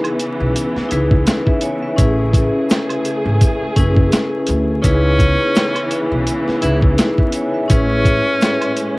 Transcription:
Already playing: C#3 E3 B3 D#4 E4 G#4 B4
0.04 closed hi-hat, high woodblock
0.19 closed hi-hat, maracas
0.40 B1
0.56 closed hi-hat, maracas
0.76 muted upright bass stroke, snare
0.89 C#2 D#4 E4 G#4 B4, closed hi-hat, maracas
1.11 kick
1.27 snare, closed hi-hat, maracas
1.46 B4 E5, kick
1.61 C#5 G#5, closed hi-hat, maracas
1.83 B4 E5
1.96 A1 A3 C#4 E4 G#4 B4, kick, closed hi-hat, maracas
2.33 kick, closed hi-hat, maracas
2.70 snare, closed hi-hat, maracas
2.89 closed hi-hat, high woodblock
3.05 closed hi-hat, maracas
3.26 G#1
3.41 kick, closed hi-hat, maracas
3.61 muted upright bass stroke
3.76 F#1 C#4 E4 G#4 B4, kick, closed hi-hat, maracas
3.97 kick
4.12 snare, closed hi-hat, maracas
4.47 D2, closed hi-hat, maracas
4.82 C#2 C#3 E3 B3 C#4 D#4 E4 G#4 B4, kick, closed hi-hat, maracas
5.19 kick, closed hi-hat, maracas
5.55 snare, closed hi-hat, maracas
5.75 closed hi-hat, high woodblock
5.91 closed hi-hat, maracas
6.11 B1
6.27 closed hi-hat, maracas
6.47 muted upright bass stroke, snare
6.60 C#2 D#4 E4 G#4 B4, closed hi-hat, maracas
6.82 kick
6.98 snare, closed hi-hat, maracas
7.17 B4 E5, kick
7.32 C#5 G#5, closed hi-hat, maracas
7.54 B4 E5
7.68 A1 C#4 E4 G#4 B4, kick, closed hi-hat, maracas
7.72 A2 G#3 C#4
8.05 kick, closed hi-hat, maracas
8.41 snare, closed hi-hat, maracas
8.61 closed hi-hat, high woodblock
8.76 closed hi-hat, maracas

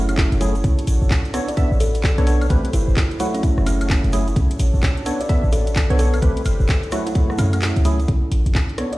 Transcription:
Already playing: F#1 F#3 A3 E4 F#4 G#4 A4 C#5
0.09 C#4, closed hi-hat, high woodblock, shaker
0.18 kick, clap, shaker
0.32 F#1, closed hi-hat, shaker
0.41 F#3 A3 E4 G#4, open hi-hat, shaker
0.55 closed hi-hat, shaker
0.64 B1 D4 F#4, kick, closed hi-hat, shaker
0.78 closed hi-hat, shaker
0.87 A1, open hi-hat, shaker
1.02 A1, shaker
1.11 kick, clap, shaker
1.25 closed hi-hat, shaker
1.34 B3 D4 A4 C#5, cross-stick, open hi-hat, shaker
1.48 D5, closed hi-hat, shaker
1.57 B3 D4 A4 E5, kick, closed hi-hat, shaker
1.72 A1, shaker
1.80 A4, open hi-hat, shaker
1.95 closed hi-hat, shaker
2.04 kick, clap, shaker
2.18 B1 B3 D4 A4 C#5, closed hi-hat, shaker
2.27 B3 D4 A4 C#5, open hi-hat, shaker
2.41 closed hi-hat, high woodblock, shaker
2.50 A1 A3 C4 E4 G4 B4 C5, kick, closed hi-hat, shaker
2.64 closed hi-hat, shaker
2.73 G1 E4, open hi-hat, shaker
2.88 G1, shaker
2.97 kick, clap, shaker
3.11 closed hi-hat, shaker
3.20 F#3 A3 E4 F#4 G#4 A4 C#5, open hi-hat, shaker
3.34 C#4, closed hi-hat, shaker
3.43 kick, closed hi-hat, shaker
3.57 F#1, cross-stick, shaker
3.66 C#4, open hi-hat, high woodblock, shaker
3.81 closed hi-hat, high woodblock, shaker
3.90 kick, clap, shaker
4.04 F#1, closed hi-hat, shaker
4.13 F#3 A3 E4 G#4, open hi-hat, shaker
4.28 closed hi-hat, shaker
4.36 B1 D4 F#4 A4, kick, closed hi-hat, shaker
4.51 closed hi-hat, shaker
4.59 A1, open hi-hat, shaker
4.74 A1, shaker
4.83 kick, clap, shaker
4.97 closed hi-hat, shaker
5.06 B3 D4 A4 C#5, open hi-hat, shaker
5.20 D5, closed hi-hat, shaker
5.29 B3 D4 A4 E5, kick, closed hi-hat, shaker
5.44 A1, shaker
5.52 A4, open hi-hat, shaker
5.67 closed hi-hat, shaker
5.75 kick, clap, shaker
5.90 B1 B3 D4 A4 B4 C#5, closed hi-hat, shaker
5.99 B3 D4 A4 C#5, open hi-hat, shaker
6.14 A4, closed hi-hat, high woodblock, shaker
6.22 A1 A3 C4 E4 G4 B4 C5, kick, closed hi-hat, shaker
6.37 closed hi-hat, shaker
6.45 G1, open hi-hat, high woodblock, shaker
6.60 G1, shaker
6.68 kick, clap, shaker
6.83 closed hi-hat, shaker
6.92 F#3 A3 E4 F#4 G#4 A4 C#5, cross-stick, open hi-hat, shaker
7.06 E4, closed hi-hat, shaker
7.15 E4, kick, closed hi-hat, shaker
7.30 cross-stick, shaker
7.38 F#2 C#4, open hi-hat, high woodblock, shaker
7.53 C#4, closed hi-hat, high woodblock, shaker
7.62 clap, shaker
7.76 C#2, closed hi-hat, shaker
7.85 F#3 A3 E4 G#4, open hi-hat, shaker
8.00 closed hi-hat, shaker
8.08 B1 D4, kick, closed hi-hat
8.32 A1, open hi-hat
8.40 C#5
8.46 A1, closed hi-hat
8.55 kick, clap
8.69 closed hi-hat
8.78 B3 D4 A4 C#5, cross-stick, open hi-hat
8.84 A5
8.93 D5, closed hi-hat

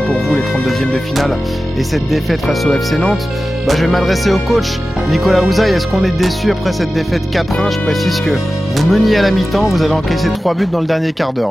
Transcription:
Already playing: G#1 G#2 G#3 D#4 F#4 C5
1.15 F1 F3 A3 D#4 C5, clap
1.58 A5
2.00 A1 F5
2.42 A#1 A#2 A#3 C#4 F4 G#4 A#4 C5
3.29 C5
3.68 C2 A#3 C#4 F4 G#4 A#4, clap
3.72 C5
4.54 E1 G#4
4.95 F1 G#3 D#4 F4 G#4 C5
6.22 G#1 G#3 D#4 F4 D#5, clap
7.07 F#1
7.48 G1 G2 G3 C#4 D#4 F#4 B4
7.52 D#4 B4
8.37 C#5
8.76 A1 F#3 C#4 D#4 F#4 B4, clap
8.82 G3
9.61 G1
10.03 G#1 G#2 G#3 C4 C#4 F#4 A#4 C#5
10.07 C#4 A#4

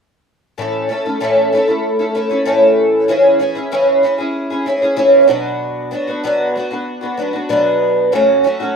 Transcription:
0.58 A2 E3 A3 C#4 E4 A4
0.89 A3 C#4 E4 A4
1.05 A3 C#4 E4 A4
1.20 A2 E3 A3 C#4 E4 A4
1.53 A3 C#4 E4 A4
1.67 A3 C#4 E4 A4
1.99 A3 C#4 E4 A4
2.15 A3 C#4 E4 A4
2.30 A3 C#4 E4 A4
2.45 A2 E3 A3 C#4 E4 A4
3.08 C#3 E3 C#4 E4 G#4
3.39 E3 C#4 E4 G#4
3.55 C#4 E4 G#4
3.72 C#3 E3 C#4 E4 G#4
4.03 E3 C#4 E4 G#4
4.18 C#4 E4 G#4
4.50 C#4 E4 G#4
4.66 E3 C#4 E4 G#4
4.82 C#4 E4 G#4
4.96 C#3 E3 C#4 E4 G#4
5.28 B2 F#3 B3 D4 F#4
5.91 F#3 B3 D4 F#4
6.07 B3 D4 F#4
6.24 B2 F#3 B3 D4 F#4
6.56 F#3 B3 D4 F#4
6.71 B3 D4 F#4
7.01 B3 D4 F#4
7.17 F#3 B3 D4 F#4
7.33 B3 D4 F#4
7.49 B2 F#3 B3 D4 F#4
8.12 F#2 C#3 F#3 A3 C#4 F#4
8.44 F#3 A3 C#4 F#4
8.60 F#3 A3 C#4 F#4

